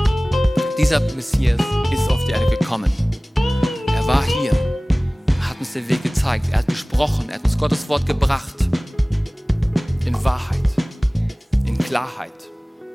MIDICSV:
0, 0, Header, 1, 5, 480
1, 0, Start_track
1, 0, Tempo, 510204
1, 57, Time_signature, 4, 2, 24, 8
1, 11308, End_track
2, 0, Start_track
2, 0, Title_t, "Clean electric guitar"
2, 0, Program_c, 0, 27
2, 72, Note_on_c, 0, 69, 97
2, 310, Note_off_c, 0, 69, 0
2, 313, Note_on_c, 0, 72, 99
2, 536, Note_off_c, 0, 72, 0
2, 548, Note_on_c, 0, 72, 90
2, 989, Note_off_c, 0, 72, 0
2, 1496, Note_on_c, 0, 68, 82
2, 1731, Note_off_c, 0, 68, 0
2, 1735, Note_on_c, 0, 69, 88
2, 1959, Note_off_c, 0, 69, 0
2, 1972, Note_on_c, 0, 71, 109
2, 2207, Note_off_c, 0, 71, 0
2, 2211, Note_on_c, 0, 72, 109
2, 2436, Note_off_c, 0, 72, 0
2, 3169, Note_on_c, 0, 71, 109
2, 3646, Note_off_c, 0, 71, 0
2, 3649, Note_on_c, 0, 69, 107
2, 3986, Note_off_c, 0, 69, 0
2, 4023, Note_on_c, 0, 72, 107
2, 4464, Note_off_c, 0, 72, 0
2, 11308, End_track
3, 0, Start_track
3, 0, Title_t, "Fingered electric bass"
3, 0, Program_c, 1, 33
3, 52, Note_on_c, 1, 29, 100
3, 261, Note_off_c, 1, 29, 0
3, 291, Note_on_c, 1, 29, 95
3, 397, Note_off_c, 1, 29, 0
3, 893, Note_on_c, 1, 33, 87
3, 998, Note_off_c, 1, 33, 0
3, 1257, Note_on_c, 1, 36, 96
3, 1464, Note_off_c, 1, 36, 0
3, 1610, Note_on_c, 1, 32, 90
3, 1716, Note_off_c, 1, 32, 0
3, 1730, Note_on_c, 1, 29, 81
3, 1836, Note_off_c, 1, 29, 0
3, 1857, Note_on_c, 1, 31, 95
3, 1960, Note_off_c, 1, 31, 0
3, 1976, Note_on_c, 1, 29, 116
3, 2182, Note_off_c, 1, 29, 0
3, 2219, Note_on_c, 1, 29, 105
3, 2321, Note_off_c, 1, 29, 0
3, 2811, Note_on_c, 1, 33, 88
3, 2916, Note_off_c, 1, 33, 0
3, 3167, Note_on_c, 1, 36, 96
3, 3377, Note_off_c, 1, 36, 0
3, 3644, Note_on_c, 1, 33, 73
3, 3765, Note_off_c, 1, 33, 0
3, 3765, Note_on_c, 1, 31, 85
3, 3872, Note_off_c, 1, 31, 0
3, 3896, Note_on_c, 1, 29, 104
3, 4058, Note_off_c, 1, 29, 0
3, 4250, Note_on_c, 1, 29, 96
3, 4414, Note_off_c, 1, 29, 0
3, 4611, Note_on_c, 1, 29, 108
3, 4775, Note_off_c, 1, 29, 0
3, 4969, Note_on_c, 1, 29, 101
3, 5133, Note_off_c, 1, 29, 0
3, 5805, Note_on_c, 1, 29, 96
3, 6014, Note_off_c, 1, 29, 0
3, 6045, Note_on_c, 1, 29, 76
3, 6151, Note_off_c, 1, 29, 0
3, 6659, Note_on_c, 1, 32, 84
3, 6759, Note_off_c, 1, 32, 0
3, 7009, Note_on_c, 1, 33, 87
3, 7217, Note_off_c, 1, 33, 0
3, 7490, Note_on_c, 1, 29, 64
3, 7611, Note_off_c, 1, 29, 0
3, 7611, Note_on_c, 1, 31, 94
3, 7714, Note_off_c, 1, 31, 0
3, 7740, Note_on_c, 1, 29, 89
3, 7840, Note_off_c, 1, 29, 0
3, 8095, Note_on_c, 1, 41, 81
3, 8197, Note_off_c, 1, 41, 0
3, 8563, Note_on_c, 1, 32, 80
3, 8671, Note_off_c, 1, 32, 0
3, 8930, Note_on_c, 1, 33, 85
3, 9138, Note_off_c, 1, 33, 0
3, 9298, Note_on_c, 1, 29, 82
3, 9399, Note_off_c, 1, 29, 0
3, 9410, Note_on_c, 1, 29, 77
3, 9535, Note_off_c, 1, 29, 0
3, 9535, Note_on_c, 1, 31, 77
3, 9654, Note_off_c, 1, 31, 0
3, 9654, Note_on_c, 1, 29, 92
3, 9860, Note_off_c, 1, 29, 0
3, 9884, Note_on_c, 1, 29, 92
3, 9991, Note_off_c, 1, 29, 0
3, 10489, Note_on_c, 1, 33, 75
3, 10594, Note_off_c, 1, 33, 0
3, 10847, Note_on_c, 1, 36, 87
3, 11056, Note_off_c, 1, 36, 0
3, 11308, End_track
4, 0, Start_track
4, 0, Title_t, "Muted fingered electric bass strokes"
4, 774, Note_on_c, 9, 29, 49
4, 868, Note_off_c, 9, 29, 0
4, 2692, Note_on_c, 9, 29, 50
4, 2786, Note_off_c, 9, 29, 0
4, 6531, Note_on_c, 9, 29, 41
4, 6625, Note_off_c, 9, 29, 0
4, 7971, Note_on_c, 9, 29, 38
4, 8065, Note_off_c, 9, 29, 0
4, 8458, Note_on_c, 9, 29, 46
4, 8552, Note_off_c, 9, 29, 0
4, 10373, Note_on_c, 9, 29, 45
4, 10467, Note_off_c, 9, 29, 0
4, 11308, End_track
5, 0, Start_track
5, 0, Title_t, "Drums"
5, 47, Note_on_c, 9, 42, 98
5, 56, Note_on_c, 9, 36, 99
5, 141, Note_off_c, 9, 42, 0
5, 150, Note_off_c, 9, 36, 0
5, 160, Note_on_c, 9, 42, 44
5, 254, Note_off_c, 9, 42, 0
5, 299, Note_on_c, 9, 42, 76
5, 393, Note_off_c, 9, 42, 0
5, 415, Note_on_c, 9, 42, 47
5, 418, Note_on_c, 9, 36, 92
5, 509, Note_off_c, 9, 42, 0
5, 512, Note_off_c, 9, 36, 0
5, 536, Note_on_c, 9, 38, 107
5, 630, Note_off_c, 9, 38, 0
5, 661, Note_on_c, 9, 42, 54
5, 755, Note_off_c, 9, 42, 0
5, 777, Note_on_c, 9, 46, 74
5, 780, Note_on_c, 9, 36, 96
5, 871, Note_off_c, 9, 46, 0
5, 874, Note_off_c, 9, 36, 0
5, 899, Note_on_c, 9, 42, 54
5, 993, Note_off_c, 9, 42, 0
5, 1021, Note_on_c, 9, 42, 71
5, 1115, Note_off_c, 9, 42, 0
5, 1131, Note_on_c, 9, 42, 53
5, 1225, Note_off_c, 9, 42, 0
5, 1252, Note_on_c, 9, 42, 76
5, 1257, Note_on_c, 9, 36, 94
5, 1347, Note_off_c, 9, 42, 0
5, 1351, Note_off_c, 9, 36, 0
5, 1379, Note_on_c, 9, 42, 52
5, 1380, Note_on_c, 9, 36, 93
5, 1473, Note_off_c, 9, 42, 0
5, 1474, Note_off_c, 9, 36, 0
5, 1504, Note_on_c, 9, 38, 127
5, 1598, Note_off_c, 9, 38, 0
5, 1618, Note_on_c, 9, 42, 53
5, 1712, Note_off_c, 9, 42, 0
5, 1736, Note_on_c, 9, 42, 85
5, 1830, Note_off_c, 9, 42, 0
5, 1854, Note_on_c, 9, 42, 53
5, 1862, Note_on_c, 9, 38, 39
5, 1948, Note_off_c, 9, 42, 0
5, 1956, Note_off_c, 9, 38, 0
5, 1971, Note_on_c, 9, 42, 92
5, 1976, Note_on_c, 9, 36, 101
5, 2065, Note_off_c, 9, 42, 0
5, 2070, Note_off_c, 9, 36, 0
5, 2081, Note_on_c, 9, 42, 41
5, 2175, Note_off_c, 9, 42, 0
5, 2212, Note_on_c, 9, 42, 74
5, 2306, Note_off_c, 9, 42, 0
5, 2334, Note_on_c, 9, 42, 48
5, 2335, Note_on_c, 9, 36, 87
5, 2428, Note_off_c, 9, 42, 0
5, 2429, Note_off_c, 9, 36, 0
5, 2453, Note_on_c, 9, 38, 107
5, 2547, Note_off_c, 9, 38, 0
5, 2575, Note_on_c, 9, 42, 54
5, 2669, Note_off_c, 9, 42, 0
5, 2688, Note_on_c, 9, 46, 71
5, 2693, Note_on_c, 9, 36, 81
5, 2782, Note_off_c, 9, 46, 0
5, 2787, Note_off_c, 9, 36, 0
5, 2805, Note_on_c, 9, 42, 50
5, 2899, Note_off_c, 9, 42, 0
5, 2937, Note_on_c, 9, 42, 78
5, 3031, Note_off_c, 9, 42, 0
5, 3046, Note_on_c, 9, 42, 53
5, 3140, Note_off_c, 9, 42, 0
5, 3159, Note_on_c, 9, 42, 75
5, 3169, Note_on_c, 9, 36, 92
5, 3253, Note_off_c, 9, 42, 0
5, 3263, Note_off_c, 9, 36, 0
5, 3288, Note_on_c, 9, 42, 49
5, 3382, Note_off_c, 9, 42, 0
5, 3415, Note_on_c, 9, 38, 123
5, 3509, Note_off_c, 9, 38, 0
5, 3531, Note_on_c, 9, 42, 55
5, 3625, Note_off_c, 9, 42, 0
5, 3658, Note_on_c, 9, 42, 80
5, 3752, Note_off_c, 9, 42, 0
5, 3773, Note_on_c, 9, 42, 57
5, 3867, Note_off_c, 9, 42, 0
5, 3892, Note_on_c, 9, 36, 115
5, 3894, Note_on_c, 9, 49, 78
5, 3899, Note_on_c, 9, 38, 108
5, 3986, Note_off_c, 9, 36, 0
5, 3988, Note_off_c, 9, 49, 0
5, 3993, Note_off_c, 9, 38, 0
5, 4252, Note_on_c, 9, 36, 112
5, 4258, Note_on_c, 9, 38, 120
5, 4346, Note_off_c, 9, 36, 0
5, 4352, Note_off_c, 9, 38, 0
5, 4611, Note_on_c, 9, 36, 115
5, 4616, Note_on_c, 9, 38, 97
5, 4705, Note_off_c, 9, 36, 0
5, 4710, Note_off_c, 9, 38, 0
5, 4970, Note_on_c, 9, 36, 118
5, 4970, Note_on_c, 9, 49, 90
5, 4975, Note_on_c, 9, 38, 109
5, 5064, Note_off_c, 9, 36, 0
5, 5064, Note_off_c, 9, 49, 0
5, 5069, Note_off_c, 9, 38, 0
5, 5572, Note_on_c, 9, 38, 114
5, 5666, Note_off_c, 9, 38, 0
5, 5690, Note_on_c, 9, 38, 90
5, 5784, Note_off_c, 9, 38, 0
5, 5802, Note_on_c, 9, 42, 76
5, 5806, Note_on_c, 9, 36, 89
5, 5896, Note_off_c, 9, 42, 0
5, 5901, Note_off_c, 9, 36, 0
5, 5916, Note_on_c, 9, 42, 37
5, 6010, Note_off_c, 9, 42, 0
5, 6055, Note_on_c, 9, 42, 67
5, 6149, Note_off_c, 9, 42, 0
5, 6172, Note_on_c, 9, 36, 80
5, 6175, Note_on_c, 9, 42, 40
5, 6266, Note_off_c, 9, 36, 0
5, 6269, Note_off_c, 9, 42, 0
5, 6289, Note_on_c, 9, 38, 93
5, 6383, Note_off_c, 9, 38, 0
5, 6416, Note_on_c, 9, 42, 50
5, 6510, Note_off_c, 9, 42, 0
5, 6528, Note_on_c, 9, 42, 66
5, 6531, Note_on_c, 9, 36, 77
5, 6622, Note_off_c, 9, 42, 0
5, 6625, Note_off_c, 9, 36, 0
5, 6650, Note_on_c, 9, 42, 47
5, 6744, Note_off_c, 9, 42, 0
5, 6778, Note_on_c, 9, 42, 60
5, 6872, Note_off_c, 9, 42, 0
5, 6891, Note_on_c, 9, 42, 41
5, 6986, Note_off_c, 9, 42, 0
5, 7007, Note_on_c, 9, 42, 71
5, 7010, Note_on_c, 9, 36, 95
5, 7101, Note_off_c, 9, 42, 0
5, 7105, Note_off_c, 9, 36, 0
5, 7136, Note_on_c, 9, 42, 44
5, 7230, Note_off_c, 9, 42, 0
5, 7260, Note_on_c, 9, 38, 113
5, 7354, Note_off_c, 9, 38, 0
5, 7372, Note_on_c, 9, 42, 50
5, 7466, Note_off_c, 9, 42, 0
5, 7499, Note_on_c, 9, 42, 74
5, 7593, Note_off_c, 9, 42, 0
5, 7615, Note_on_c, 9, 42, 51
5, 7709, Note_off_c, 9, 42, 0
5, 7737, Note_on_c, 9, 36, 82
5, 7740, Note_on_c, 9, 42, 83
5, 7831, Note_off_c, 9, 36, 0
5, 7834, Note_off_c, 9, 42, 0
5, 7846, Note_on_c, 9, 42, 36
5, 7940, Note_off_c, 9, 42, 0
5, 7981, Note_on_c, 9, 42, 61
5, 8075, Note_off_c, 9, 42, 0
5, 8096, Note_on_c, 9, 36, 88
5, 8099, Note_on_c, 9, 42, 45
5, 8190, Note_off_c, 9, 36, 0
5, 8193, Note_off_c, 9, 42, 0
5, 8215, Note_on_c, 9, 38, 100
5, 8310, Note_off_c, 9, 38, 0
5, 8343, Note_on_c, 9, 42, 49
5, 8437, Note_off_c, 9, 42, 0
5, 8454, Note_on_c, 9, 42, 71
5, 8457, Note_on_c, 9, 36, 77
5, 8548, Note_off_c, 9, 42, 0
5, 8551, Note_off_c, 9, 36, 0
5, 8578, Note_on_c, 9, 42, 46
5, 8582, Note_on_c, 9, 38, 29
5, 8672, Note_off_c, 9, 42, 0
5, 8676, Note_off_c, 9, 38, 0
5, 8709, Note_on_c, 9, 42, 66
5, 8803, Note_off_c, 9, 42, 0
5, 8817, Note_on_c, 9, 42, 46
5, 8911, Note_off_c, 9, 42, 0
5, 8929, Note_on_c, 9, 42, 71
5, 8935, Note_on_c, 9, 36, 84
5, 9023, Note_off_c, 9, 42, 0
5, 9029, Note_off_c, 9, 36, 0
5, 9054, Note_on_c, 9, 42, 44
5, 9056, Note_on_c, 9, 36, 76
5, 9148, Note_off_c, 9, 42, 0
5, 9150, Note_off_c, 9, 36, 0
5, 9180, Note_on_c, 9, 38, 108
5, 9274, Note_off_c, 9, 38, 0
5, 9295, Note_on_c, 9, 42, 51
5, 9389, Note_off_c, 9, 42, 0
5, 9418, Note_on_c, 9, 42, 73
5, 9512, Note_off_c, 9, 42, 0
5, 9536, Note_on_c, 9, 42, 48
5, 9630, Note_off_c, 9, 42, 0
5, 9657, Note_on_c, 9, 36, 88
5, 9662, Note_on_c, 9, 42, 76
5, 9751, Note_off_c, 9, 36, 0
5, 9756, Note_off_c, 9, 42, 0
5, 9773, Note_on_c, 9, 42, 39
5, 9867, Note_off_c, 9, 42, 0
5, 9902, Note_on_c, 9, 42, 67
5, 9996, Note_off_c, 9, 42, 0
5, 10017, Note_on_c, 9, 36, 89
5, 10026, Note_on_c, 9, 42, 39
5, 10112, Note_off_c, 9, 36, 0
5, 10120, Note_off_c, 9, 42, 0
5, 10142, Note_on_c, 9, 38, 107
5, 10236, Note_off_c, 9, 38, 0
5, 10263, Note_on_c, 9, 42, 49
5, 10358, Note_off_c, 9, 42, 0
5, 10372, Note_on_c, 9, 42, 64
5, 10374, Note_on_c, 9, 36, 78
5, 10466, Note_off_c, 9, 42, 0
5, 10469, Note_off_c, 9, 36, 0
5, 10492, Note_on_c, 9, 42, 42
5, 10586, Note_off_c, 9, 42, 0
5, 10625, Note_on_c, 9, 42, 71
5, 10719, Note_off_c, 9, 42, 0
5, 10731, Note_on_c, 9, 42, 46
5, 10825, Note_off_c, 9, 42, 0
5, 10844, Note_on_c, 9, 42, 69
5, 10852, Note_on_c, 9, 36, 98
5, 10938, Note_off_c, 9, 42, 0
5, 10946, Note_off_c, 9, 36, 0
5, 10975, Note_on_c, 9, 42, 45
5, 11069, Note_off_c, 9, 42, 0
5, 11099, Note_on_c, 9, 38, 114
5, 11193, Note_off_c, 9, 38, 0
5, 11213, Note_on_c, 9, 42, 52
5, 11307, Note_off_c, 9, 42, 0
5, 11308, End_track
0, 0, End_of_file